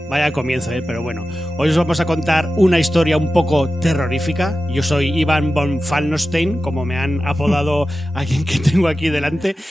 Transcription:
Already playing: F2 F3 F4 C5 F5
9.10 F2 F3 C4

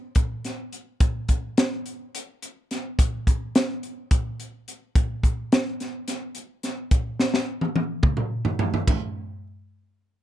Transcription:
0.15 kick, closed hi-hat
0.44 snare, closed hi-hat
0.73 closed hi-hat
1.00 kick, closed hi-hat
1.29 kick, closed hi-hat
1.58 snare, closed hi-hat
1.86 closed hi-hat
2.15 closed hi-hat
2.42 closed hi-hat
2.71 snare, closed hi-hat
2.99 kick, closed hi-hat
3.27 kick, closed hi-hat
3.55 snare, closed hi-hat
3.83 closed hi-hat
4.11 kick, closed hi-hat
4.40 closed hi-hat
4.68 closed hi-hat
4.95 kick, closed hi-hat
5.23 kick, closed hi-hat
5.52 snare, closed hi-hat
5.80 snare, closed hi-hat
6.08 snare, closed hi-hat
6.35 closed hi-hat
6.63 snare, closed hi-hat
6.91 kick, closed hi-hat
7.19 snare
7.34 snare
7.61 high tom
7.76 high tom
8.03 kick, mid tom
8.17 mid tom
8.45 floor tom
8.59 floor tom
8.74 floor tom
8.87 kick, floor tom, ride bell

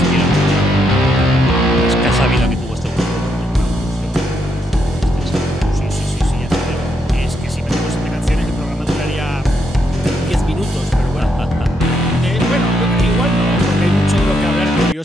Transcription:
Already playing: F1 F2 C3 F3
0.03 snare
0.17 snare
0.29 G1 G2 D3 G3, snare
0.47 snare
0.60 high tom
0.74 high tom
0.89 C2 C3 G3 C4, high tom
1.05 mid tom
1.19 mid tom
1.34 mid tom
1.48 A#1 A#2 F3 A#3, mid tom
1.63 mid tom
1.78 mid tom
1.93 floor tom
2.08 B1 B2 F#3 B3, floor tom
2.23 floor tom
2.37 E1, kick, open hi-hat
2.67 E1
2.84 snare
2.96 A#1, snare, open hi-hat
3.55 kick, open hi-hat
4.14 G1, snare, open hi-hat
4.73 E1, kick, open hi-hat
5.02 F1, kick
5.20 snare
5.32 snare, open hi-hat
5.62 G1, kick
5.91 open hi-hat
6.21 F1, kick
6.50 E1, snare, open hi-hat
7.09 E1, kick, open hi-hat
7.39 E1
7.68 A#1, snare, open hi-hat
8.28 kick, open hi-hat
8.87 G1, snare, open hi-hat
9.45 E1, kick, open hi-hat
9.75 F1, kick
9.92 snare
10.04 snare, open hi-hat
10.34 G1, kick
10.62 open hi-hat
10.92 F1, kick
11.22 E1, kick
11.51 mid tom
11.66 kick
11.81 E1 E2 B2 E3, kick, open hi-hat
12.10 E1 E2 B2
12.40 A#1 A#2 F3 A#3, snare, open hi-hat
13.00 kick, open hi-hat
13.57 G1 G2 D3 G3, snare, open hi-hat
14.16 D2 D3 A3 D4, kick, open hi-hat
14.65 snare
14.76 A#1 A#2 F3 A#3, snare, open hi-hat

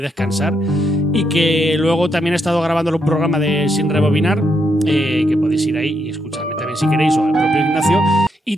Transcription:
0.18 G2
0.68 D3
1.14 A#3
3.01 D3
3.47 G3
3.94 G#2
4.41 D#3
4.89 D#4
6.33 D5
6.58 D#5
6.81 D#3 G5
7.34 C4 G5 G#5
7.82 G2 A#5

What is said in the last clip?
descansar. Y que luego también he estado grabando un programa de Sin Rebobinar, eh, que podéis ir ahí y escucharme también si queréis, o al propio Ignacio. Y